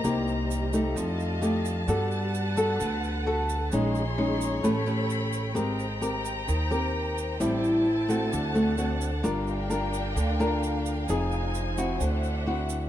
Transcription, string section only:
0, 0, Header, 1, 2, 480
1, 0, Start_track
1, 0, Tempo, 460123
1, 40, Time_signature, 4, 2, 24, 8
1, 13437, End_track
2, 0, Start_track
2, 0, Title_t, "String section"
2, 0, Program_c, 0, 48
2, 0, Note_on_c, 0, 55, 80
2, 0, Note_on_c, 0, 72, 70
2, 0, Note_on_c, 0, 75, 73
2, 0, Note_on_c, 0, 82, 83
2, 968, Note_off_c, 0, 82, 0
2, 969, Note_off_c, 0, 72, 0
2, 970, Note_off_c, 0, 75, 0
2, 994, Note_on_c, 0, 77, 65
2, 998, Note_on_c, 0, 81, 84
2, 999, Note_on_c, 0, 75, 64
2, 1949, Note_off_c, 0, 77, 0
2, 1951, Note_off_c, 0, 75, 0
2, 1957, Note_on_c, 0, 71, 75
2, 1961, Note_on_c, 0, 78, 75
2, 3839, Note_off_c, 0, 55, 0
2, 3853, Note_off_c, 0, 81, 0
2, 3862, Note_off_c, 0, 71, 0
2, 3864, Note_off_c, 0, 78, 0
2, 3887, Note_on_c, 0, 75, 68
2, 3889, Note_on_c, 0, 68, 76
2, 3889, Note_on_c, 0, 73, 77
2, 3889, Note_on_c, 0, 84, 82
2, 4826, Note_on_c, 0, 79, 73
2, 4828, Note_on_c, 0, 69, 73
2, 4829, Note_on_c, 0, 83, 84
2, 4836, Note_off_c, 0, 75, 0
2, 4837, Note_off_c, 0, 68, 0
2, 4837, Note_off_c, 0, 84, 0
2, 5787, Note_off_c, 0, 69, 0
2, 5787, Note_off_c, 0, 83, 0
2, 5788, Note_off_c, 0, 73, 0
2, 5797, Note_on_c, 0, 82, 90
2, 5799, Note_on_c, 0, 72, 74
2, 7701, Note_off_c, 0, 82, 0
2, 7716, Note_on_c, 0, 81, 89
2, 7722, Note_on_c, 0, 64, 77
2, 8637, Note_off_c, 0, 79, 0
2, 8673, Note_off_c, 0, 64, 0
2, 8689, Note_on_c, 0, 62, 75
2, 8691, Note_on_c, 0, 78, 71
2, 9603, Note_off_c, 0, 72, 0
2, 9621, Note_off_c, 0, 81, 0
2, 9637, Note_off_c, 0, 62, 0
2, 9638, Note_off_c, 0, 78, 0
2, 9652, Note_on_c, 0, 79, 93
2, 9653, Note_on_c, 0, 70, 72
2, 9654, Note_on_c, 0, 77, 76
2, 9657, Note_on_c, 0, 62, 83
2, 11549, Note_off_c, 0, 70, 0
2, 11549, Note_off_c, 0, 79, 0
2, 11551, Note_off_c, 0, 62, 0
2, 11556, Note_on_c, 0, 63, 77
2, 11557, Note_on_c, 0, 72, 74
2, 11557, Note_on_c, 0, 80, 87
2, 12500, Note_off_c, 0, 77, 0
2, 12510, Note_off_c, 0, 63, 0
2, 12511, Note_off_c, 0, 80, 0
2, 12512, Note_on_c, 0, 76, 67
2, 12516, Note_on_c, 0, 78, 77
2, 12518, Note_on_c, 0, 62, 74
2, 13437, Note_off_c, 0, 62, 0
2, 13437, Note_off_c, 0, 72, 0
2, 13437, Note_off_c, 0, 76, 0
2, 13437, Note_off_c, 0, 78, 0
2, 13437, End_track
0, 0, End_of_file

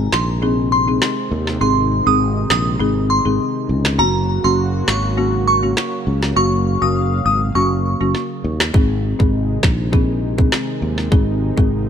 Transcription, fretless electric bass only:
0, 0, Header, 1, 2, 480
1, 0, Start_track
1, 0, Tempo, 594059
1, 1303, Time_signature, 4, 2, 24, 8
1, 9608, End_track
2, 0, Start_track
2, 0, Title_t, "Fretless electric bass"
2, 0, Program_c, 0, 35
2, 103, Note_on_c, 0, 34, 93
2, 791, Note_off_c, 0, 34, 0
2, 1062, Note_on_c, 0, 39, 94
2, 1267, Note_off_c, 0, 39, 0
2, 1302, Note_on_c, 0, 32, 103
2, 1615, Note_off_c, 0, 32, 0
2, 1670, Note_on_c, 0, 32, 104
2, 1970, Note_off_c, 0, 32, 0
2, 2023, Note_on_c, 0, 34, 89
2, 2227, Note_off_c, 0, 34, 0
2, 2263, Note_on_c, 0, 32, 94
2, 2575, Note_off_c, 0, 32, 0
2, 2630, Note_on_c, 0, 32, 86
2, 2726, Note_off_c, 0, 32, 0
2, 2983, Note_on_c, 0, 37, 89
2, 3223, Note_on_c, 0, 30, 96
2, 3235, Note_off_c, 0, 37, 0
2, 3535, Note_off_c, 0, 30, 0
2, 3590, Note_on_c, 0, 30, 97
2, 3890, Note_off_c, 0, 30, 0
2, 3943, Note_on_c, 0, 32, 87
2, 4631, Note_off_c, 0, 32, 0
2, 4903, Note_on_c, 0, 37, 89
2, 5107, Note_off_c, 0, 37, 0
2, 5143, Note_on_c, 0, 30, 102
2, 5455, Note_off_c, 0, 30, 0
2, 5510, Note_on_c, 0, 30, 93
2, 5810, Note_off_c, 0, 30, 0
2, 5863, Note_on_c, 0, 32, 91
2, 6067, Note_off_c, 0, 32, 0
2, 6103, Note_on_c, 0, 30, 89
2, 6415, Note_off_c, 0, 30, 0
2, 6470, Note_on_c, 0, 30, 87
2, 6566, Note_off_c, 0, 30, 0
2, 6823, Note_on_c, 0, 39, 92
2, 7027, Note_off_c, 0, 39, 0
2, 7063, Note_on_c, 0, 32, 95
2, 7375, Note_off_c, 0, 32, 0
2, 7433, Note_on_c, 0, 32, 98
2, 7732, Note_off_c, 0, 32, 0
2, 7783, Note_on_c, 0, 34, 96
2, 8471, Note_off_c, 0, 34, 0
2, 8744, Note_on_c, 0, 39, 90
2, 8948, Note_off_c, 0, 39, 0
2, 8984, Note_on_c, 0, 32, 102
2, 9296, Note_off_c, 0, 32, 0
2, 9353, Note_on_c, 0, 32, 105
2, 9608, Note_off_c, 0, 32, 0
2, 9608, End_track
0, 0, End_of_file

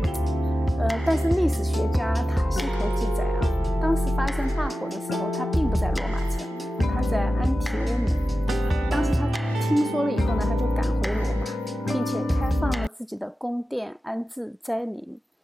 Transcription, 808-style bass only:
0, 0, Header, 1, 2, 480
1, 0, Start_track
1, 0, Key_signature, 0, "minor"
1, 0, Tempo, 845070
1, 24, Time_signature, 4, 2, 24, 8
1, 7310, End_track
2, 0, Start_track
2, 0, Title_t, "808-style bass"
2, 0, Program_c, 0, 38
2, 25, Note_on_c, 0, 38, 112
2, 370, Note_off_c, 0, 38, 0
2, 385, Note_on_c, 0, 38, 91
2, 730, Note_off_c, 0, 38, 0
2, 745, Note_on_c, 0, 38, 101
2, 1090, Note_off_c, 0, 38, 0
2, 1106, Note_on_c, 0, 38, 99
2, 1336, Note_off_c, 0, 38, 0
2, 1345, Note_on_c, 0, 30, 97
2, 1922, Note_off_c, 0, 30, 0
2, 1946, Note_on_c, 0, 29, 112
2, 2642, Note_off_c, 0, 29, 0
2, 3146, Note_on_c, 0, 29, 98
2, 3260, Note_off_c, 0, 29, 0
2, 3266, Note_on_c, 0, 29, 100
2, 3611, Note_off_c, 0, 29, 0
2, 3866, Note_on_c, 0, 33, 103
2, 4211, Note_off_c, 0, 33, 0
2, 4226, Note_on_c, 0, 33, 90
2, 4571, Note_off_c, 0, 33, 0
2, 4585, Note_on_c, 0, 31, 100
2, 4930, Note_off_c, 0, 31, 0
2, 4946, Note_on_c, 0, 33, 101
2, 5175, Note_off_c, 0, 33, 0
2, 5185, Note_on_c, 0, 45, 102
2, 5530, Note_off_c, 0, 45, 0
2, 5786, Note_on_c, 0, 33, 115
2, 6482, Note_off_c, 0, 33, 0
2, 6987, Note_on_c, 0, 33, 101
2, 7101, Note_off_c, 0, 33, 0
2, 7107, Note_on_c, 0, 33, 103
2, 7310, Note_off_c, 0, 33, 0
2, 7310, End_track
0, 0, End_of_file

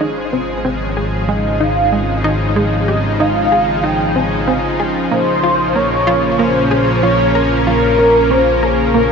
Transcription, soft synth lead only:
0, 0, Header, 1, 2, 480
1, 0, Start_track
1, 0, Tempo, 638298
1, 8, Time_signature, 4, 2, 24, 8
1, 6857, End_track
2, 0, Start_track
2, 0, Title_t, "Soft synth lead"
2, 0, Program_c, 0, 80
2, 11, Note_on_c, 0, 72, 95
2, 492, Note_on_c, 0, 73, 94
2, 504, Note_off_c, 0, 72, 0
2, 967, Note_off_c, 0, 73, 0
2, 971, Note_on_c, 0, 75, 100
2, 1212, Note_on_c, 0, 77, 105
2, 1223, Note_off_c, 0, 75, 0
2, 1690, Note_off_c, 0, 77, 0
2, 1926, Note_on_c, 0, 75, 94
2, 2405, Note_on_c, 0, 77, 96
2, 2416, Note_off_c, 0, 75, 0
2, 2886, Note_on_c, 0, 79, 107
2, 2897, Note_off_c, 0, 77, 0
2, 3125, Note_on_c, 0, 80, 106
2, 3137, Note_off_c, 0, 79, 0
2, 3607, Note_off_c, 0, 80, 0
2, 3847, Note_on_c, 0, 72, 117
2, 4324, Note_on_c, 0, 73, 110
2, 4336, Note_off_c, 0, 72, 0
2, 4805, Note_on_c, 0, 72, 108
2, 4816, Note_off_c, 0, 73, 0
2, 5281, Note_off_c, 0, 72, 0
2, 5285, Note_on_c, 0, 73, 105
2, 5621, Note_off_c, 0, 73, 0
2, 5762, Note_on_c, 0, 70, 109
2, 6242, Note_on_c, 0, 72, 99
2, 6253, Note_off_c, 0, 70, 0
2, 6484, Note_on_c, 0, 68, 90
2, 6495, Note_off_c, 0, 72, 0
2, 6726, Note_on_c, 0, 70, 88
2, 6737, Note_off_c, 0, 68, 0
2, 6857, Note_off_c, 0, 70, 0
2, 6857, End_track
0, 0, End_of_file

